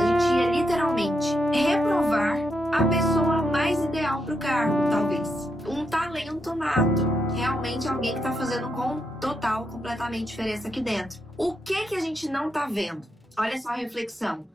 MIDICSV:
0, 0, Header, 1, 3, 480
1, 0, Start_track
1, 0, Key_signature, -1, "minor"
1, 0, Tempo, 840336
1, 1071, Tempo, 882353
1, 1551, Time_signature, 4, 2, 24, 8
1, 1551, Tempo, 943396
1, 2511, Tempo, 1027397
1, 2991, Tempo, 1090909
1, 3471, Tempo, 1117318
1, 6338, End_track
2, 0, Start_track
2, 0, Title_t, "Flugelhorn"
2, 0, Program_c, 0, 56
2, 0, Note_on_c, 0, 65, 91
2, 441, Note_off_c, 0, 65, 0
2, 449, Note_on_c, 0, 64, 72
2, 595, Note_on_c, 0, 62, 74
2, 604, Note_off_c, 0, 64, 0
2, 1405, Note_off_c, 0, 62, 0
2, 1413, Note_on_c, 0, 64, 76
2, 1889, Note_on_c, 0, 62, 68
2, 1897, Note_off_c, 0, 64, 0
2, 2142, Note_off_c, 0, 62, 0
2, 2385, Note_on_c, 0, 62, 77
2, 2986, Note_off_c, 0, 62, 0
2, 6338, End_track
3, 0, Start_track
3, 0, Title_t, "Grand piano"
3, 0, Program_c, 1, 0
3, 0, Control_c, 1, 64, 127
3, 0, Note_on_c, 1, 38, 58
3, 0, Note_on_c, 1, 45, 48
3, 0, Note_on_c, 1, 53, 53
3, 0, Note_on_c, 1, 60, 51
3, 0, Note_on_c, 1, 76, 61
3, 1538, Note_off_c, 1, 38, 0
3, 1546, Note_off_c, 1, 45, 0
3, 1553, Note_off_c, 1, 53, 0
3, 1559, Note_off_c, 1, 60, 0
3, 1564, Note_on_c, 1, 38, 53
3, 1566, Note_off_c, 1, 76, 0
3, 1568, Note_on_c, 1, 45, 46
3, 1568, Note_on_c, 1, 53, 47
3, 1570, Note_on_c, 1, 60, 45
3, 1571, Note_on_c, 1, 64, 54
3, 2518, Note_on_c, 1, 48, 38
3, 2525, Note_on_c, 1, 55, 31
3, 2530, Note_on_c, 1, 62, 35
3, 2536, Note_on_c, 1, 65, 43
3, 3463, Note_off_c, 1, 38, 0
3, 3466, Note_off_c, 1, 45, 0
3, 3467, Note_off_c, 1, 53, 0
3, 3469, Note_on_c, 1, 38, 62
3, 3471, Note_off_c, 1, 60, 0
3, 3473, Note_off_c, 1, 64, 0
3, 3473, Note_on_c, 1, 45, 58
3, 3474, Note_off_c, 1, 48, 0
3, 3474, Note_on_c, 1, 53, 56
3, 3476, Control_c, 1, 64, 0
3, 3477, Note_off_c, 1, 55, 0
3, 3478, Note_on_c, 1, 60, 57
3, 3479, Note_off_c, 1, 62, 0
3, 3480, Note_on_c, 1, 64, 68
3, 3482, Note_off_c, 1, 65, 0
3, 3561, Control_c, 1, 64, 127
3, 3961, Note_on_c, 1, 67, 34
3, 3996, Note_on_c, 1, 72, 36
3, 4028, Note_on_c, 1, 76, 33
3, 4067, Note_on_c, 1, 79, 33
3, 4109, Note_on_c, 1, 84, 32
3, 4155, Note_on_c, 1, 88, 31
3, 4207, Note_on_c, 1, 91, 29
3, 4780, Note_off_c, 1, 38, 0
3, 4783, Note_off_c, 1, 45, 0
3, 4784, Note_off_c, 1, 53, 0
3, 4788, Note_off_c, 1, 60, 0
3, 4790, Note_off_c, 1, 64, 0
3, 5254, Note_off_c, 1, 67, 0
3, 5289, Note_off_c, 1, 72, 0
3, 5321, Note_off_c, 1, 76, 0
3, 5360, Note_off_c, 1, 79, 0
3, 5402, Note_off_c, 1, 84, 0
3, 5448, Note_off_c, 1, 88, 0
3, 5500, Note_off_c, 1, 91, 0
3, 6338, End_track
0, 0, End_of_file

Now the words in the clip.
A gente ia literalmente reprovar a pessoa mais ideal para o cargo, talvez. Um talento nato. Realmente alguém que está fazendo com total, completamente diferença aqui dentro. O que que a gente não está vendo? Olha só a reflexão.